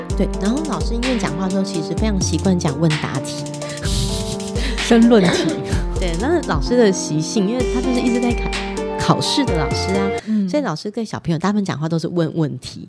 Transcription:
Already playing: F3 A#3 C4 D#4 F4
0.10 G1 G3, closed hi-hat
0.34 A3, closed hi-hat
0.45 closed hi-hat
0.57 F1 G3, closed hi-hat
0.65 closed hi-hat
0.73 closed hi-hat
0.80 G1 A#3, closed hi-hat
1.04 G3, clap, closed hi-hat
1.27 D4, closed hi-hat
1.50 G3, closed hi-hat
1.74 G4, closed hi-hat
1.97 A#1 D3, closed hi-hat
2.21 F2 F3, closed hi-hat
2.27 closed hi-hat
2.33 closed hi-hat
2.39 closed hi-hat
2.44 D3, closed hi-hat
2.68 A#3, closed hi-hat
2.91 D3, clap, closed hi-hat
3.15 D4, closed hi-hat
3.38 D3, closed hi-hat
3.46 closed hi-hat
3.54 closed hi-hat
3.62 D5, closed hi-hat
3.69 closed hi-hat
3.77 closed hi-hat
3.85 G1 G3, closed hi-hat
4.09 A3, closed hi-hat
4.20 closed hi-hat
4.32 G3, closed hi-hat
4.40 closed hi-hat
4.48 closed hi-hat
4.55 G1 A#3, closed hi-hat
4.79 G3, clap, closed hi-hat
5.02 D4, closed hi-hat
5.25 G3, closed hi-hat
5.49 G4, closed hi-hat
5.72 F1 F3, closed hi-hat
5.96 F1 A#3, closed hi-hat
6.02 closed hi-hat
6.08 closed hi-hat
6.14 closed hi-hat
6.19 F2 F3, closed hi-hat
6.37 F1
6.43 C4, closed hi-hat
6.54 F1
6.66 F3
6.90 D#4
7.13 F3
7.36 F4
7.60 G1 G3 G4 G5 A5 D6, closed hi-hat, crash
7.83 A3 F4 G5, closed hi-hat
7.95 closed hi-hat
8.06 F1 G3 G4, closed hi-hat
8.15 closed hi-hat
8.23 closed hi-hat
8.30 G1 A#3, closed hi-hat
8.54 G3, clap, closed hi-hat
8.77 D4 A4 A5, closed hi-hat
9.00 G3, closed hi-hat
9.24 G4 A#5, closed hi-hat
9.47 A#1 D3 A#4 D5 F5, closed hi-hat
9.71 F2 F3 A4, closed hi-hat
9.77 closed hi-hat
9.83 closed hi-hat
9.89 closed hi-hat
9.94 D3 A#4, closed hi-hat

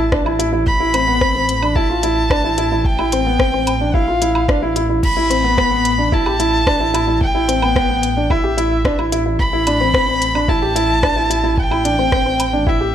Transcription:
Already playing: A1 A5
0.12 D4, kick, cross-stick
0.26 E4, low woodblock
0.39 E4, closed hi-hat
0.53 E4
0.66 A1 B5, kick
0.80 E4
0.94 C4, closed hi-hat, low woodblock
1.08 B3
1.21 C4, kick, cross-stick
1.35 C4
1.49 closed hi-hat
1.62 D4, low woodblock
1.76 E4 A5, kick
1.90 F4
2.03 E4, closed hi-hat
2.30 D4, kick, cross-stick, low woodblock
2.44 E4
2.58 E4, closed hi-hat
2.72 E4
2.85 G5, kick
2.99 E4, low woodblock
3.12 C4, closed hi-hat
3.26 B3
3.39 C4, kick, cross-stick
3.54 C4
3.67 closed hi-hat, low woodblock
3.81 D4
3.94 E4 F5, kick
4.08 F4
4.22 E4, closed hi-hat
4.35 low woodblock
4.48 D4, kick, cross-stick
4.62 E4
4.76 E4, closed hi-hat
4.90 E4
5.03 A1 B5, kick, crash
5.17 E4
5.30 C4, closed hi-hat
5.44 B3
5.58 B3, kick, cross-stick, low woodblock
5.71 B3
5.85 closed hi-hat
5.98 D4
6.12 E4 A5, kick
6.26 G4, low woodblock
6.40 E4, closed hi-hat
6.67 D4, kick, cross-stick
6.80 E4
6.94 E4, closed hi-hat, low woodblock
7.07 E4
7.21 G5, kick
7.35 E4
7.48 C4, closed hi-hat
7.62 B3, low woodblock
7.76 B3, kick, cross-stick
7.90 B3
8.03 closed hi-hat
8.17 D4
8.30 E4 E5, kick, low woodblock
8.44 G4
8.57 E4, closed hi-hat
8.85 D4, kick, cross-stick
8.99 E4, low woodblock
9.12 E4, closed hi-hat
9.26 E4
9.39 A1 B5, kick
9.53 E4
9.67 D4, closed hi-hat, low woodblock
9.81 C4
9.94 C4, kick, cross-stick
10.08 C4
10.22 closed hi-hat
10.35 D4, low woodblock
10.48 E4 A5, kick
10.62 G4
10.76 E4, closed hi-hat
11.03 D4, kick, cross-stick, low woodblock
11.16 E4
11.30 E4, closed hi-hat
11.44 E4
11.58 G5, kick
11.71 E4, low woodblock
11.85 D4, closed hi-hat
11.99 C4
12.12 C4, kick, cross-stick
12.26 C4
12.40 closed hi-hat, low woodblock
12.53 D4
12.67 E4 E5, kick
12.80 G4

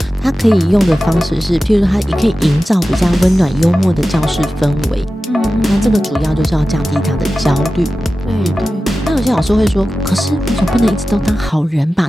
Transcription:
0.00 F#1, kick, closed hi-hat
0.41 F#2, closed hi-hat
0.52 low woodblock
0.61 closed hi-hat
0.72 F#1
0.81 snare, closed hi-hat
0.92 low woodblock
1.01 A3 C#4 F#4, closed hi-hat, low woodblock
1.12 F#1 A3 C#4 F#4, closed hi-hat
1.21 closed hi-hat, low woodblock
1.41 closed hi-hat
1.52 E1
1.61 F#1, kick, closed hi-hat
1.81 C#2
2.02 closed hi-hat
2.12 A3 C#4 F#4, low woodblock
2.22 F#1, closed hi-hat
2.33 F#1
2.42 snare, closed hi-hat
2.62 closed hi-hat
2.73 closed hi-hat
2.82 A1, snare, closed hi-hat
2.93 kick, snare, low woodblock
3.02 snare, closed hi-hat
3.13 F#1, snare
3.22 F#1 C#3 F#3 A3, kick, closed hi-hat, crash
3.63 F#2, closed hi-hat
3.74 low woodblock
3.83 closed hi-hat
3.94 F#1
4.03 snare, closed hi-hat
4.14 low woodblock
4.23 A3 C#4 F#4, closed hi-hat, low woodblock
4.34 F#1 A3 C#4 F#4, closed hi-hat
4.43 closed hi-hat, low woodblock
4.64 closed hi-hat
4.74 E1
4.84 F#1, kick, closed hi-hat
5.24 closed hi-hat
5.35 A3 C#4 F#4, low woodblock
5.44 G1, closed hi-hat
5.64 snare, closed hi-hat
5.75 F#1
5.84 closed hi-hat
5.95 A3 C#4 F#4, closed hi-hat
6.04 closed hi-hat
6.15 C#2, kick, low woodblock
6.25 closed hi-hat
6.45 F#1, kick, closed hi-hat
6.85 F#2, closed hi-hat
6.96 low woodblock
7.05 closed hi-hat
7.16 F#1
7.25 snare, closed hi-hat
7.36 low woodblock
7.45 A3 C#4 F#4, closed hi-hat, low woodblock
7.56 F#1 A3 C#4 F#4, closed hi-hat
7.66 closed hi-hat, low woodblock
7.86 closed hi-hat
7.96 E1
8.06 F#1, kick, closed hi-hat
8.26 F#2
8.46 closed hi-hat
8.57 A1 A3 C#4 F#4, low woodblock
8.66 closed hi-hat
8.86 G1, snare, closed hi-hat
9.07 closed hi-hat, low woodblock
9.17 closed hi-hat
9.27 F#2, closed hi-hat
9.38 C#2, kick, low woodblock
9.47 closed hi-hat
9.67 F#1 C#4, kick, closed hi-hat
10.07 F#2, closed hi-hat
10.18 low woodblock
10.27 closed hi-hat
10.38 F#1
10.47 snare, closed hi-hat
10.58 low woodblock
10.68 A3 C#4 F#4, closed hi-hat, low woodblock
10.78 F#1 A3 C#4 F#4, closed hi-hat
10.88 closed hi-hat, low woodblock
11.08 closed hi-hat
11.19 E1
11.28 F#1, kick, closed hi-hat

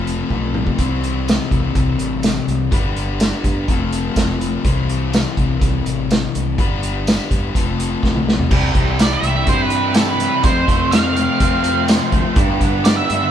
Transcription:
Already playing: F1 F3 A3 C4 F4 A4
0.07 closed hi-hat
0.30 B1, kick
0.54 mid tom
0.67 kick
0.78 C2 C3 E3 G3 C4 E4 C5, kick, closed hi-hat
1.04 closed hi-hat
1.28 snare, closed hi-hat, tambourine
1.51 C2, kick, closed hi-hat
1.75 C2, kick, closed hi-hat
1.99 A1, closed hi-hat
2.23 snare, closed hi-hat, tambourine
2.48 C2, closed hi-hat
2.71 G1 G3 B3 D4 B4, kick, closed hi-hat
2.97 closed hi-hat
3.20 snare, closed hi-hat, tambourine
3.44 G2, kick, closed hi-hat
3.68 F1 F3 A3 C4 F4 A4, kick, closed hi-hat
3.93 closed hi-hat
4.16 F1, kick, snare, closed hi-hat, tambourine
4.41 closed hi-hat
4.64 C2 C3 E3 G3 C4 E4 C5, kick, closed hi-hat
4.89 closed hi-hat
5.13 snare, closed hi-hat, tambourine
5.37 C2, kick, closed hi-hat
5.61 C2, kick, closed hi-hat
5.86 A1, closed hi-hat
6.11 snare, closed hi-hat, tambourine
6.35 C2, closed hi-hat
6.58 G1 G3 B3 D4 B4, kick, closed hi-hat
6.83 closed hi-hat
7.07 snare, closed hi-hat, tambourine
7.31 G2, kick, closed hi-hat
7.54 F1 F3 A3 C4 F4 A4, kick, closed hi-hat
7.80 closed hi-hat
8.03 B1, kick, snare
8.16 mid tom
8.29 snare
8.39 floor tom
8.50 C2 C3 E3 G3 C4 E4 E5, kick, crash
8.75 C2 G3, kick, closed hi-hat
8.99 E3 D5, snare, closed hi-hat, tambourine
9.13 E5
9.23 C2 C4, closed hi-hat
9.46 G2 C3 E3 G3 C4 E4 C5, kick, closed hi-hat
9.62 B4
9.70 C4, closed hi-hat
9.94 E3 G4 A4, snare, closed hi-hat, tambourine
10.09 B4
10.19 G3, closed hi-hat
10.42 F2 C3 F3 A3 C4 F4 C5, kick, closed hi-hat
10.68 F2 A3, kick, closed hi-hat
10.91 F3 F5, snare, closed hi-hat, tambourine
11.16 C4, closed hi-hat
11.40 F2 C3 F3 A3 C4 F4, kick, closed hi-hat
11.64 C4, closed hi-hat
11.88 F3, snare, closed hi-hat, tambourine
12.12 D2 A3, kick, closed hi-hat
12.34 G2 D3 G3 B3 D4 G4 B4, kick, closed hi-hat, shaker
12.61 G2 B3, kick, closed hi-hat, shaker
12.84 G3 D5, snare, closed hi-hat, tambourine, shaker
12.97 E5
13.09 G2 D4, closed hi-hat, shaker

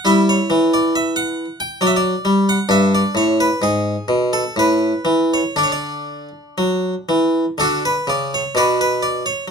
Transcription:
0.05 G3 E4 E5
0.29 C#5
0.50 E3
0.74 D5
0.96 E5
1.16 F#5
1.60 G5
1.81 F#3 D5
1.87 E5
1.96 D5
2.25 G3
2.49 F#5
2.69 G2 D4 E5
2.95 D5
3.15 A2 C#5
3.40 B4
3.62 G#2 G#4
4.08 B2
4.33 A4
4.56 A2 B4
5.05 E3
5.34 C#5
5.56 D3 D4 D5
5.63 C#5
5.72 D5
6.58 F#3
7.09 E3
7.58 D3 D4 F#4 A4
7.85 B4
8.07 C#3 D5
8.34 C#5
8.55 B2 F#4 B4 D5
8.81 B4
9.03 D5
9.26 C#5

